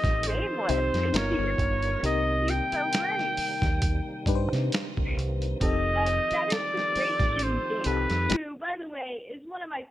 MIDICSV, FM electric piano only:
0, 0, Header, 1, 2, 480
1, 0, Start_track
1, 0, Tempo, 895522
1, 1086, Time_signature, 4, 2, 24, 8
1, 4484, End_track
2, 0, Start_track
2, 0, Title_t, "FM electric piano"
2, 0, Program_c, 0, 5
2, 0, Control_c, 0, 64, 127
2, 0, Note_on_c, 0, 60, 65
2, 0, Note_on_c, 0, 63, 66
2, 0, Note_on_c, 0, 67, 60
2, 0, Note_on_c, 0, 69, 77
2, 72, Note_off_c, 0, 60, 0
2, 73, Note_off_c, 0, 63, 0
2, 75, Note_off_c, 0, 67, 0
2, 78, Note_off_c, 0, 69, 0
2, 367, Note_on_c, 0, 60, 74
2, 368, Note_on_c, 0, 63, 61
2, 376, Note_on_c, 0, 67, 61
2, 378, Note_on_c, 0, 72, 76
2, 604, Note_on_c, 0, 59, 70
2, 605, Note_off_c, 0, 63, 0
2, 607, Note_off_c, 0, 60, 0
2, 611, Note_off_c, 0, 67, 0
2, 611, Note_on_c, 0, 63, 68
2, 613, Note_off_c, 0, 72, 0
2, 614, Control_c, 0, 64, 0
2, 614, Note_on_c, 0, 65, 69
2, 616, Note_on_c, 0, 70, 87
2, 704, Control_c, 0, 64, 127
2, 1058, Note_off_c, 0, 59, 0
2, 1062, Note_off_c, 0, 63, 0
2, 1063, Note_off_c, 0, 65, 0
2, 1064, Note_off_c, 0, 70, 0
2, 1086, Note_on_c, 0, 60, 67
2, 1089, Note_on_c, 0, 63, 68
2, 1094, Control_c, 0, 64, 0
2, 1095, Note_on_c, 0, 67, 61
2, 1098, Note_on_c, 0, 70, 76
2, 1173, Control_c, 0, 64, 127
2, 1992, Note_off_c, 0, 60, 0
2, 1994, Note_off_c, 0, 63, 0
2, 1996, Note_off_c, 0, 67, 0
2, 1998, Note_off_c, 0, 70, 0
2, 2287, Note_on_c, 0, 62, 89
2, 2288, Note_on_c, 0, 63, 75
2, 2294, Note_on_c, 0, 67, 78
2, 2297, Note_on_c, 0, 71, 77
2, 2330, Note_off_c, 0, 71, 0
2, 2333, Note_on_c, 0, 72, 93
2, 2966, Note_off_c, 0, 62, 0
2, 2967, Note_off_c, 0, 63, 0
2, 2969, Note_off_c, 0, 67, 0
2, 2989, Note_off_c, 0, 72, 0
2, 3003, Note_on_c, 0, 60, 66
2, 3009, Note_on_c, 0, 63, 65
2, 3011, Note_on_c, 0, 67, 63
2, 3013, Control_c, 0, 64, 0
2, 3016, Note_on_c, 0, 69, 78
2, 3108, Control_c, 0, 64, 127
2, 3910, Note_off_c, 0, 60, 0
2, 3913, Note_off_c, 0, 63, 0
2, 3915, Note_off_c, 0, 67, 0
2, 3917, Note_off_c, 0, 69, 0
2, 4204, Note_on_c, 0, 60, 64
2, 4211, Note_on_c, 0, 63, 64
2, 4213, Note_on_c, 0, 67, 69
2, 4215, Note_on_c, 0, 69, 80
2, 4441, Note_off_c, 0, 63, 0
2, 4444, Note_on_c, 0, 59, 77
2, 4445, Note_off_c, 0, 60, 0
2, 4448, Note_on_c, 0, 63, 73
2, 4450, Note_off_c, 0, 67, 0
2, 4450, Note_on_c, 0, 65, 69
2, 4451, Note_off_c, 0, 69, 0
2, 4454, Control_c, 0, 64, 0
2, 4456, Note_on_c, 0, 67, 81
2, 4484, Note_off_c, 0, 59, 0
2, 4484, Note_off_c, 0, 63, 0
2, 4484, Note_off_c, 0, 65, 0
2, 4484, Note_off_c, 0, 67, 0
2, 4484, End_track
0, 0, End_of_file